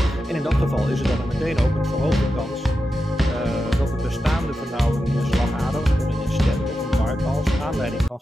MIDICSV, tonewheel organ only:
0, 0, Header, 1, 2, 480
1, 0, Start_track
1, 0, Tempo, 534283
1, 1427, Time_signature, 4, 2, 24, 8
1, 7257, End_track
2, 0, Start_track
2, 0, Title_t, "Tonewheel organ"
2, 0, Program_c, 0, 16
2, 0, Note_on_c, 0, 53, 67
2, 0, Note_on_c, 0, 58, 58
2, 0, Note_on_c, 0, 68, 61
2, 0, Note_on_c, 0, 73, 60
2, 1405, Note_off_c, 0, 53, 0
2, 1407, Note_off_c, 0, 58, 0
2, 1408, Note_off_c, 0, 73, 0
2, 1420, Note_on_c, 0, 72, 63
2, 1421, Note_on_c, 0, 60, 54
2, 1425, Note_on_c, 0, 51, 65
2, 3324, Note_off_c, 0, 72, 0
2, 3325, Note_off_c, 0, 60, 0
2, 3326, Note_off_c, 0, 51, 0
2, 3333, Note_on_c, 0, 58, 56
2, 3339, Note_on_c, 0, 53, 59
2, 3339, Note_on_c, 0, 73, 65
2, 5241, Note_off_c, 0, 58, 0
2, 5244, Note_off_c, 0, 53, 0
2, 5244, Note_off_c, 0, 73, 0
2, 5264, Note_on_c, 0, 60, 57
2, 5268, Note_on_c, 0, 51, 64
2, 5268, Note_on_c, 0, 72, 62
2, 7151, Note_off_c, 0, 68, 0
2, 7169, Note_off_c, 0, 60, 0
2, 7171, Note_off_c, 0, 51, 0
2, 7171, Note_off_c, 0, 72, 0
2, 7179, Note_on_c, 0, 73, 64
2, 7180, Note_on_c, 0, 68, 62
2, 7181, Note_on_c, 0, 58, 55
2, 7184, Note_on_c, 0, 53, 65
2, 7257, Note_off_c, 0, 53, 0
2, 7257, Note_off_c, 0, 58, 0
2, 7257, Note_off_c, 0, 68, 0
2, 7257, Note_off_c, 0, 73, 0
2, 7257, End_track
0, 0, End_of_file